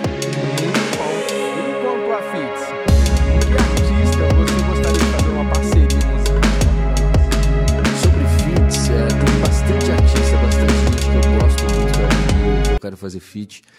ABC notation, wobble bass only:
X:1
M:4/4
L:1/16
Q:"Swing 16ths" 1/4=169
K:C#m
V:1 name="Wobble bass" clef=bass
z16 | z16 | C,,8 B,,,4 E,,4 | C,,6 C,,8- C,,2 |
C,,3 G,,,12- G,,,- | G,,,6 C,,2 z2 E,,4 G,,,2 | C,,8 B,,,4 E,,4 | C,,6 C,,8- C,,2 |
C,,3 G,,,12- G,,, |]